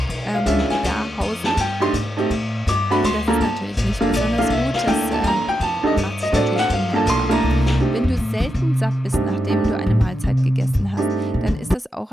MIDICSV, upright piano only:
0, 0, Header, 1, 2, 480
1, 0, Start_track
1, 0, Tempo, 366748
1, 130, Time_signature, 3, 2, 24, 8
1, 15369, End_track
2, 0, Start_track
2, 0, Title_t, "Upright piano"
2, 0, Program_c, 0, 0
2, 449, Note_on_c, 0, 77, 84
2, 595, Note_on_c, 0, 56, 63
2, 600, Note_on_c, 0, 61, 59
2, 603, Note_on_c, 0, 62, 58
2, 609, Note_off_c, 0, 77, 0
2, 614, Note_on_c, 0, 65, 76
2, 615, Note_on_c, 0, 76, 82
2, 915, Note_off_c, 0, 76, 0
2, 921, Note_on_c, 0, 80, 87
2, 1085, Note_off_c, 0, 80, 0
2, 1332, Note_off_c, 0, 56, 0
2, 1334, Note_off_c, 0, 61, 0
2, 1336, Note_off_c, 0, 62, 0
2, 1341, Note_off_c, 0, 65, 0
2, 1908, Note_on_c, 0, 81, 111
2, 2059, Note_off_c, 0, 81, 0
2, 2100, Note_on_c, 0, 79, 91
2, 2358, Note_on_c, 0, 57, 82
2, 2363, Note_on_c, 0, 62, 79
2, 2370, Note_on_c, 0, 67, 94
2, 2371, Note_on_c, 0, 63, 80
2, 2378, Note_off_c, 0, 79, 0
2, 2381, Note_on_c, 0, 84, 104
2, 2476, Note_off_c, 0, 84, 0
2, 2512, Note_off_c, 0, 57, 0
2, 2514, Note_off_c, 0, 62, 0
2, 2518, Note_off_c, 0, 63, 0
2, 2518, Note_off_c, 0, 67, 0
2, 2836, Note_on_c, 0, 57, 75
2, 2845, Note_on_c, 0, 63, 72
2, 2846, Note_on_c, 0, 60, 69
2, 2865, Note_on_c, 0, 67, 85
2, 2990, Note_off_c, 0, 57, 0
2, 2995, Note_off_c, 0, 63, 0
2, 2996, Note_off_c, 0, 60, 0
2, 3005, Note_off_c, 0, 67, 0
2, 3519, Note_on_c, 0, 86, 95
2, 3800, Note_on_c, 0, 57, 81
2, 3803, Note_on_c, 0, 60, 69
2, 3807, Note_off_c, 0, 86, 0
2, 3810, Note_on_c, 0, 62, 71
2, 3812, Note_on_c, 0, 66, 91
2, 3814, Note_on_c, 0, 83, 98
2, 3952, Note_off_c, 0, 57, 0
2, 3954, Note_off_c, 0, 60, 0
2, 3957, Note_off_c, 0, 62, 0
2, 3959, Note_off_c, 0, 66, 0
2, 3971, Note_off_c, 0, 83, 0
2, 3993, Note_on_c, 0, 84, 99
2, 4284, Note_off_c, 0, 84, 0
2, 4287, Note_on_c, 0, 82, 86
2, 4290, Note_on_c, 0, 58, 90
2, 4294, Note_on_c, 0, 62, 77
2, 4301, Note_on_c, 0, 65, 76
2, 4309, Note_on_c, 0, 69, 86
2, 4438, Note_off_c, 0, 58, 0
2, 4440, Note_off_c, 0, 62, 0
2, 4443, Note_off_c, 0, 65, 0
2, 4447, Note_off_c, 0, 69, 0
2, 4448, Note_off_c, 0, 82, 0
2, 4472, Note_on_c, 0, 81, 91
2, 4652, Note_off_c, 0, 81, 0
2, 5243, Note_on_c, 0, 58, 81
2, 5246, Note_on_c, 0, 62, 67
2, 5254, Note_on_c, 0, 65, 71
2, 5259, Note_on_c, 0, 69, 82
2, 5394, Note_off_c, 0, 58, 0
2, 5395, Note_off_c, 0, 62, 0
2, 5399, Note_off_c, 0, 65, 0
2, 5402, Note_off_c, 0, 69, 0
2, 5450, Note_on_c, 0, 74, 82
2, 5732, Note_off_c, 0, 74, 0
2, 5736, Note_on_c, 0, 77, 107
2, 5739, Note_on_c, 0, 58, 68
2, 5748, Note_on_c, 0, 62, 68
2, 5752, Note_on_c, 0, 64, 61
2, 5761, Note_on_c, 0, 69, 74
2, 5882, Note_off_c, 0, 58, 0
2, 5886, Note_off_c, 0, 62, 0
2, 5888, Note_off_c, 0, 64, 0
2, 5892, Note_off_c, 0, 69, 0
2, 5892, Note_off_c, 0, 77, 0
2, 5928, Note_on_c, 0, 76, 81
2, 6211, Note_off_c, 0, 76, 0
2, 6220, Note_on_c, 0, 77, 93
2, 6374, Note_off_c, 0, 77, 0
2, 6375, Note_on_c, 0, 58, 59
2, 6376, Note_on_c, 0, 64, 56
2, 6382, Note_on_c, 0, 62, 61
2, 6383, Note_on_c, 0, 69, 71
2, 6383, Note_on_c, 0, 79, 100
2, 6678, Note_off_c, 0, 79, 0
2, 6708, Note_on_c, 0, 81, 100
2, 6858, Note_off_c, 0, 81, 0
2, 6900, Note_on_c, 0, 82, 105
2, 7101, Note_off_c, 0, 58, 0
2, 7101, Note_off_c, 0, 64, 0
2, 7104, Note_off_c, 0, 62, 0
2, 7104, Note_off_c, 0, 69, 0
2, 7177, Note_off_c, 0, 82, 0
2, 7180, Note_on_c, 0, 79, 107
2, 7334, Note_off_c, 0, 79, 0
2, 7360, Note_on_c, 0, 81, 97
2, 7630, Note_on_c, 0, 62, 81
2, 7635, Note_on_c, 0, 67, 78
2, 7636, Note_on_c, 0, 63, 77
2, 7637, Note_on_c, 0, 69, 89
2, 7647, Note_off_c, 0, 81, 0
2, 7683, Note_on_c, 0, 75, 95
2, 7771, Note_off_c, 0, 75, 0
2, 7787, Note_off_c, 0, 62, 0
2, 7789, Note_off_c, 0, 63, 0
2, 7789, Note_off_c, 0, 67, 0
2, 7790, Note_off_c, 0, 69, 0
2, 8150, Note_on_c, 0, 75, 88
2, 8271, Note_on_c, 0, 60, 78
2, 8276, Note_on_c, 0, 66, 72
2, 8281, Note_on_c, 0, 62, 67
2, 8293, Note_on_c, 0, 69, 86
2, 8299, Note_off_c, 0, 75, 0
2, 8328, Note_on_c, 0, 74, 84
2, 8576, Note_on_c, 0, 77, 82
2, 8597, Note_off_c, 0, 77, 0
2, 8611, Note_off_c, 0, 74, 0
2, 8628, Note_on_c, 0, 78, 121
2, 8760, Note_off_c, 0, 60, 0
2, 8762, Note_off_c, 0, 66, 0
2, 8765, Note_off_c, 0, 62, 0
2, 8770, Note_off_c, 0, 69, 0
2, 8778, Note_off_c, 0, 78, 0
2, 8811, Note_on_c, 0, 77, 84
2, 9076, Note_on_c, 0, 58, 69
2, 9085, Note_on_c, 0, 62, 69
2, 9092, Note_off_c, 0, 77, 0
2, 9097, Note_on_c, 0, 65, 65
2, 9099, Note_on_c, 0, 69, 83
2, 9108, Note_on_c, 0, 81, 96
2, 9258, Note_off_c, 0, 81, 0
2, 9287, Note_on_c, 0, 84, 121
2, 9526, Note_off_c, 0, 58, 0
2, 9530, Note_off_c, 0, 62, 0
2, 9537, Note_off_c, 0, 65, 0
2, 9538, Note_off_c, 0, 69, 0
2, 9547, Note_on_c, 0, 58, 86
2, 9549, Note_on_c, 0, 62, 73
2, 9556, Note_on_c, 0, 64, 73
2, 9562, Note_on_c, 0, 57, 87
2, 9570, Note_off_c, 0, 84, 0
2, 9587, Note_on_c, 0, 82, 95
2, 10099, Note_off_c, 0, 82, 0
2, 10168, Note_off_c, 0, 58, 0
2, 10169, Note_off_c, 0, 62, 0
2, 10173, Note_off_c, 0, 64, 0
2, 10176, Note_off_c, 0, 57, 0
2, 10207, Note_on_c, 0, 57, 55
2, 10208, Note_on_c, 0, 60, 53
2, 10210, Note_on_c, 0, 62, 49
2, 10215, Note_on_c, 0, 63, 50
2, 10222, Note_on_c, 0, 67, 67
2, 10488, Note_off_c, 0, 57, 0
2, 10488, Note_off_c, 0, 60, 0
2, 10489, Note_off_c, 0, 62, 0
2, 10492, Note_off_c, 0, 63, 0
2, 10495, Note_off_c, 0, 67, 0
2, 11942, Note_on_c, 0, 57, 54
2, 11948, Note_on_c, 0, 60, 50
2, 11951, Note_on_c, 0, 67, 62
2, 11955, Note_on_c, 0, 63, 47
2, 11958, Note_on_c, 0, 62, 48
2, 12400, Note_off_c, 0, 57, 0
2, 12403, Note_off_c, 0, 60, 0
2, 12404, Note_off_c, 0, 67, 0
2, 12407, Note_off_c, 0, 63, 0
2, 12408, Note_off_c, 0, 62, 0
2, 12421, Note_on_c, 0, 57, 63
2, 12426, Note_on_c, 0, 60, 54
2, 12432, Note_on_c, 0, 63, 54
2, 12435, Note_on_c, 0, 62, 60
2, 12437, Note_on_c, 0, 67, 73
2, 13046, Note_off_c, 0, 57, 0
2, 13048, Note_off_c, 0, 60, 0
2, 13051, Note_off_c, 0, 63, 0
2, 13053, Note_off_c, 0, 62, 0
2, 13054, Note_off_c, 0, 67, 0
2, 14358, Note_on_c, 0, 57, 61
2, 14366, Note_on_c, 0, 62, 59
2, 14373, Note_on_c, 0, 60, 52
2, 14376, Note_on_c, 0, 63, 54
2, 14377, Note_on_c, 0, 67, 70
2, 14975, Note_off_c, 0, 57, 0
2, 14979, Note_off_c, 0, 62, 0
2, 14983, Note_off_c, 0, 60, 0
2, 14984, Note_off_c, 0, 63, 0
2, 14985, Note_off_c, 0, 67, 0
2, 15313, Note_on_c, 0, 60, 57
2, 15315, Note_on_c, 0, 62, 53
2, 15319, Note_on_c, 0, 57, 61
2, 15323, Note_on_c, 0, 63, 55
2, 15369, Note_off_c, 0, 57, 0
2, 15369, Note_off_c, 0, 60, 0
2, 15369, Note_off_c, 0, 62, 0
2, 15369, Note_off_c, 0, 63, 0
2, 15369, End_track
0, 0, End_of_file